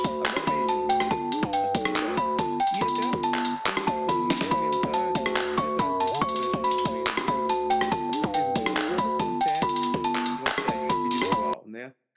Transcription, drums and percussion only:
0.04 kick medium
0.04 closed hi-hat medium
0.26 clap loud
0.26 closed hi-hat medium
0.36 cross-stick loud
0.47 kick medium
0.47 closed hi-hat medium
0.68 closed hi-hat medium
0.90 closed hi-hat medium
1.00 cross-stick medium
1.11 kick loud
1.11 closed hi-hat medium
1.32 closed hi-hat medium
1.43 kick loud
1.53 closed hi-hat medium
1.75 kick medium
1.75 closed hi-hat medium
1.85 cross-stick loud
1.96 clap loud
1.96 closed hi-hat medium
2.17 kick medium
2.17 closed hi-hat medium
2.39 kick medium
2.39 closed hi-hat medium
2.60 closed hi-hat soft
2.67 closed hi-hat medium
2.74 closed hi-hat medium
2.81 kick loud
2.81 closed hi-hat medium
2.88 closed hi-hat medium
2.95 closed hi-hat medium
3.02 closed hi-hat medium
3.13 kick loud
3.23 closed hi-hat medium
3.34 clap medium
3.45 closed hi-hat medium
3.66 clap loud
3.66 closed hi-hat medium
3.77 cross-stick loud
3.88 kick medium
3.88 closed hi-hat medium
4.09 kick medium
4.09 closed hi-hat medium
4.30 snare medium
4.30 closed hi-hat soft
4.30 open hi-hat medium
4.37 snare medium
4.37 closed hi-hat medium
4.44 closed hi-hat medium
4.51 kick loud
4.51 closed hi-hat medium
4.72 closed hi-hat medium
4.83 kick loud
4.94 closed hi-hat medium
5.15 kick medium
5.15 closed hi-hat medium
5.26 cross-stick medium
5.36 clap loud
5.36 closed hi-hat medium
5.58 kick medium
5.58 closed hi-hat medium
5.79 kick medium
5.79 closed hi-hat medium
6.00 closed hi-hat soft
6.07 closed hi-hat medium
6.14 closed hi-hat medium
6.22 kick loud
6.22 closed hi-hat medium
6.29 closed hi-hat medium
6.36 closed hi-hat medium
6.43 closed hi-hat medium
6.53 kick medium
6.64 closed hi-hat soft
6.71 closed hi-hat medium
6.78 closed hi-hat medium
6.85 kick medium
6.85 closed hi-hat medium
7.07 clap loud
7.07 closed hi-hat medium
7.17 cross-stick loud
7.28 kick medium
7.28 closed hi-hat medium
7.49 closed hi-hat medium
7.71 closed hi-hat medium
7.81 cross-stick medium
7.92 kick loud
7.92 closed hi-hat medium
8.13 closed hi-hat medium
8.24 kick loud
8.34 closed hi-hat medium
8.55 kick medium
8.55 closed hi-hat medium
8.66 cross-stick loud
8.77 clap loud
8.77 closed hi-hat medium
8.98 kick medium
8.98 closed hi-hat medium
9.19 kick medium
9.19 closed hi-hat medium
9.41 closed hi-hat soft
9.48 closed hi-hat medium
9.55 closed hi-hat medium
9.62 kick loud
9.62 closed hi-hat medium
9.69 closed hi-hat medium
9.76 closed hi-hat medium
9.83 closed hi-hat medium
9.94 kick loud
10.04 closed hi-hat medium
10.15 clap medium
10.26 closed hi-hat medium
10.47 clap loud
10.47 closed hi-hat medium
10.58 cross-stick loud
10.68 kick medium
10.68 closed hi-hat medium
10.90 kick medium
10.90 closed hi-hat medium
11.11 closed hi-hat soft
11.11 open hi-hat medium
11.18 cross-stick medium
11.18 closed hi-hat medium
11.25 closed hi-hat medium
11.32 kick loud
11.32 closed hi-hat medium

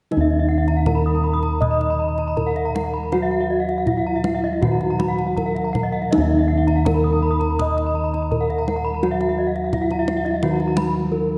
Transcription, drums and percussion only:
0.12 kendang high soft
0.68 kendang slap soft
0.86 kendang high soft
0.86 kendang low soft
1.43 kendang slap soft
1.62 kendang low soft
1.81 kendang slap soft
2.18 kendang slap soft
2.37 kendang low soft
2.56 kendang slap soft
2.76 kendang high soft
3.12 kendang high soft
3.69 kendang slap soft
3.87 kendang low soft
4.24 kendang high soft
4.63 kendang low soft
4.81 kendang slap soft
5.00 kendang high soft
5.18 kendang slap soft
5.37 kendang low soft
5.56 kendang slap soft
5.75 kendang high soft
5.75 kendang low soft
6.13 kendang high soft
6.68 kendang slap soft
6.86 kendang high soft
6.86 kendang low soft
7.41 kendang slap soft
7.59 kendang low soft
7.78 kendang slap soft
8.14 kendang slap soft
8.32 kendang low soft
8.50 kendang slap soft
8.68 kendang high soft
9.03 kendang high soft
9.21 kendang slap soft
9.56 kendang slap soft
9.73 kendang low soft
9.91 kendang slap soft
10.08 kendang high soft
10.26 kendang slap soft
10.43 kendang low soft
10.60 kendang slap soft
10.77 kendang high soft

